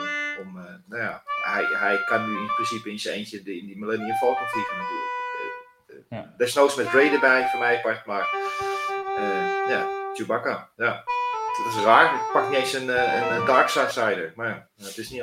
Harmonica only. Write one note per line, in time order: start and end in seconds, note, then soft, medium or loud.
0.00 0.32 D4 medium
1.28 1.56 D5 medium
1.54 2.11 F5 medium
2.10 2.37 D5 medium
2.35 2.48 C5 medium
2.49 2.74 D5 medium
4.00 4.41 G5 medium
4.39 4.52 D5 medium
4.53 4.66 B4 medium
4.68 4.83 D5 medium
4.81 5.60 B4 medium
6.86 7.01 F4 loud
7.00 7.15 G4 medium
7.13 7.28 A#4 medium
7.26 7.38 F5 medium
7.40 7.78 G5 medium
8.21 8.37 D5 medium
8.35 8.49 G4 medium
8.47 8.63 D5 medium
8.61 8.76 G4 medium
8.75 8.91 D5 medium
8.90 9.02 G4 medium
9.03 10.20 G4 medium
11.08 11.36 B4 loud
11.34 11.50 A4 medium
11.49 11.72 B4 medium
11.73 11.87 A4 medium
11.88 12.16 B4 medium
12.14 12.32 A4 medium
12.30 12.68 G4 medium
12.96 13.25 G5 medium
13.24 13.36 E5 medium
13.39 13.51 D5 medium
13.53 13.66 E5 loud
13.65 13.80 D5 medium
13.79 13.91 C#5 medium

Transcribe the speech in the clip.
om nou ja, hij, hij kan nu in principe in zijn eentje de, in die Millennium Falcon vliegen natuurlijk. Ja. Desnoods met Ray erbij, voor mij apart, maar ja, Chewbacca, ja. Dat is raar. Ik pak niet eens een, eh, een, een Dark Sider, maar ja, het is niet